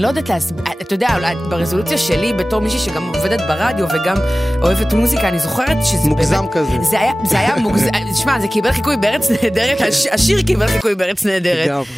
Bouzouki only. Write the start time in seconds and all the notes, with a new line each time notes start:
1.09 C#5
1.86 D5
2.12 D5
2.88 C#5
3.14 D5
3.39 E5
3.90 F5
4.16 D5
4.66 E5
4.91 D5
5.16 E5
5.67 D5
10.68 A4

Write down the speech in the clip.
לא יודעת להסביר, אתה יודע, ברזולוציה שלי, בתור מישהי שגם עובדת ברדיו וגם אוהבת מוזיקה, אני זוכרת שזה מוגזם באמת... כזה. זה היה, מוגזם, שמע, זה קיבל חיקוי בארץ נהדרת, הש- השיר קיבל חיקוי בארץ נהדרת.